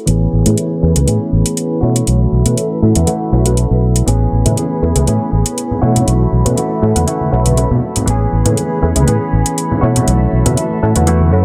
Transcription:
0.06 fingered electric bass A1, clean electric guitar E3 B3 C#4, violin section G#4 C#5 B5, closed hi-hat
0.10 clean electric guitar G#4
0.33 fingered electric bass A1
0.45 fingered electric bass A2, analog polysynth A3 C#4 E4 G#4 B4, closed hi-hat
0.57 closed hi-hat
0.82 fingered electric bass E2, analog polysynth A3 C#4 E4 G#4 B4
0.95 fingered electric bass C#2, analog polysynth A3 C#4 E4 G#4 B4, closed hi-hat
1.07 fingered electric bass A2, clean electric guitar E3 B3 C#4 G#4, closed hi-hat
1.32 fingered electric bass A1
1.46 closed hi-hat
1.57 closed hi-hat
1.81 fingered electric bass B2, analog polysynth A3 C#4 E4 F#4 C#5, clean electric guitar A3 E4 F#4, violin section A4 E5
1.85 clean electric guitar E3
1.96 closed hi-hat
2.07 fingered electric bass B1, closed hi-hat
2.32 fingered electric bass B1
2.45 fingered electric bass B2, analog polysynth A3 C#4 E4 F#4 B4, closed hi-hat
2.57 closed hi-hat
2.82 fingered electric bass A2, analog polysynth A3 C#4 E4 F#4 A4
2.95 fingered electric bass E2, analog polysynth A3 C#4 E4 F#4 B4, closed hi-hat
3.06 clean electric guitar E3 A3 E4 F#4, closed hi-hat
3.32 fingered electric bass B1, analog polysynth A3 C#4 E4 F#4 B4, clean electric guitar A3 E4 F#4
3.45 analog polysynth A3 C#4 E4 F#4 B4, closed hi-hat
3.57 closed hi-hat
3.71 fingered electric bass B1
3.96 closed hi-hat
4.06 fingered electric bass A1, clean electric guitar E3 B3 C#4 G#4, violin section G#4 C#5 B5, closed hi-hat
4.32 fingered electric bass A1, shaker
4.45 fingered electric bass A2, analog polysynth A3 C#4 E4 G#4 B4, closed hi-hat, high conga, low conga, shaker
4.56 clean electric guitar E3 B3 C#4 G#4, closed hi-hat, shaker
4.82 fingered electric bass E2, analog polysynth A3 C#4 E4 G#4 B4, shaker
4.95 fingered electric bass C#2, analog polysynth A3 C#4 E4 G#4 B4, closed hi-hat, high conga, shaker
5.07 fingered electric bass A2, clean electric guitar E3 B3 C#4 G#4, closed hi-hat, shaker
5.32 fingered electric bass A1, clean electric guitar B3 C#4 G#4, shaker
5.46 closed hi-hat
5.58 closed hi-hat, shaker
5.71 low conga
5.82 fingered electric bass B2, clean electric guitar E3 A3 E4 F#4, analog polysynth A3 C#4 E4 F#4 C#5, violin section A4 E5 B5, shaker
5.96 closed hi-hat, low conga, shaker
6.07 fingered electric bass B1, closed hi-hat, shaker
6.32 fingered electric bass B1, shaker
6.45 fingered electric bass B2, analog polysynth A3 C#4 E4 F#4 B4, closed hi-hat, low conga, shaker
6.56 clean electric guitar E3 A3 E4 F#4, closed hi-hat, shaker
6.82 fingered electric bass A2, analog polysynth A3 C#4 E4 F#4 A4, shaker
6.95 fingered electric bass E2, analog polysynth A3 C#4 E4 F#4 B4, closed hi-hat, high conga, shaker
7.07 clean electric guitar E3 A3 E4 F#4, closed hi-hat, shaker
7.21 high conga
7.31 fingered electric bass B1, analog polysynth A3 C#4 E4 F#4 B4, clean electric guitar A3 E4 F#4, shaker
7.46 closed hi-hat, high conga, shaker
7.57 analog polysynth A3 C#4 E4 F#4 B4, closed hi-hat, shaker
7.71 fingered electric bass B2, low conga
7.82 shaker
7.96 closed hi-hat, low conga, shaker
8.06 fingered electric bass A1, clean electric guitar E3 B3 C#4, violin section G#4 C#5 B5, closed hi-hat, shaker
8.10 clean electric guitar G#4
8.32 fingered electric bass A1, shaker
8.45 fingered electric bass A2, analog polysynth A3 C#4 E4 G#4 B4, closed hi-hat, high conga, low conga, shaker
8.57 closed hi-hat, shaker
8.82 fingered electric bass E2, analog polysynth A3 C#4 E4 G#4 B4, shaker
8.95 fingered electric bass C#2, analog polysynth A3 C#4 E4 G#4 B4, closed hi-hat, high conga, shaker
9.07 fingered electric bass A2, clean electric guitar E3 B3 C#4 G#4, closed hi-hat, shaker
9.32 fingered electric bass A1, shaker
9.46 closed hi-hat
9.58 closed hi-hat
9.71 low conga
9.81 fingered electric bass B2, analog polysynth A3 C#4 E4 F#4 C#5, clean electric guitar A3 E4 F#4, violin section A4 E5, shaker
9.86 clean electric guitar E3
9.96 closed hi-hat, low conga, shaker
10.08 fingered electric bass B1, closed hi-hat, shaker
10.32 fingered electric bass B1, shaker
10.45 fingered electric bass B2, analog polysynth A3 C#4 E4 F#4 B4, closed hi-hat, high conga, low conga, shaker
10.57 closed hi-hat, shaker
10.82 fingered electric bass A2, analog polysynth A3 C#4 E4 F#4 A4, shaker
10.95 fingered electric bass E2, analog polysynth A3 C#4 E4 F#4 B4, closed hi-hat, high conga, shaker
11.07 clean electric guitar E3 A3 E4 F#4, closed hi-hat, shaker
11.21 high conga
11.32 fingered electric bass F#2, analog polysynth A3 C#4 E4 F#4 B4, clean electric guitar A3 E4 F#4, shaker

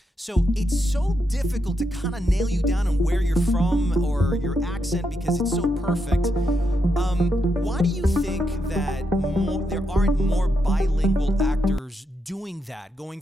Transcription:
0.36 analog synth bass G1, synth arpeggio sound F3
0.48 synth arpeggio sound A#3
0.60 synth arpeggio sound F3
0.72 synth arpeggio sound D4
1.08 synth arpeggio sound F3
1.20 synth arpeggio sound F4
1.44 synth arpeggio sound F3
1.56 synth arpeggio sound A#3
1.68 synth arpeggio sound F3
1.80 synth arpeggio sound D4
2.04 synth arpeggio sound F3
2.28 analog synth bass G1, synth arpeggio sound F3
2.40 synth arpeggio sound A#3
2.52 synth arpeggio sound F3
2.64 synth arpeggio sound D4
3.00 synth arpeggio sound F3
3.12 synth arpeggio sound F4
3.36 synth arpeggio sound F3
3.48 synth arpeggio sound A#3
3.60 synth arpeggio sound F3
3.72 synth arpeggio sound D4
3.96 synth arpeggio sound F3
4.20 analog synth bass G1, synth arpeggio sound F3
4.32 synth arpeggio sound A#3
4.44 synth arpeggio sound F3
4.56 synth arpeggio sound D4
4.92 synth arpeggio sound F3
5.04 synth arpeggio sound F4
5.28 synth arpeggio sound F3
5.40 synth arpeggio sound A#3
5.52 synth arpeggio sound F3
5.64 synth arpeggio sound D4
5.88 synth arpeggio sound F3
6.12 analog synth bass G1, synth arpeggio sound F3
6.24 synth arpeggio sound A#3
6.36 synth arpeggio sound F3
6.48 synth arpeggio sound D4
6.84 synth arpeggio sound F3
6.96 synth arpeggio sound F4
7.20 synth arpeggio sound F3
7.32 synth arpeggio sound A#3
7.44 synth arpeggio sound F3
7.56 synth arpeggio sound D4
7.80 synth arpeggio sound F3
8.04 analog synth bass D#1, synth arpeggio sound G3
8.16 synth arpeggio sound D4
8.28 synth arpeggio sound G3
8.40 synth arpeggio sound D#4
8.76 synth arpeggio sound G3
8.88 synth arpeggio sound G4
9.12 synth arpeggio sound G3
9.24 synth arpeggio sound D4
9.36 synth arpeggio sound G3
9.48 synth arpeggio sound D#4
9.72 synth arpeggio sound G3
9.96 analog synth bass D#1, synth arpeggio sound G3
10.08 synth arpeggio sound D4
10.20 synth arpeggio sound G3
10.32 synth arpeggio sound D#4
10.68 synth arpeggio sound G3
10.80 synth arpeggio sound G4
11.04 synth arpeggio sound G3
11.16 synth arpeggio sound D4
11.28 synth arpeggio sound G3
11.40 synth arpeggio sound D#4
11.64 synth arpeggio sound G3

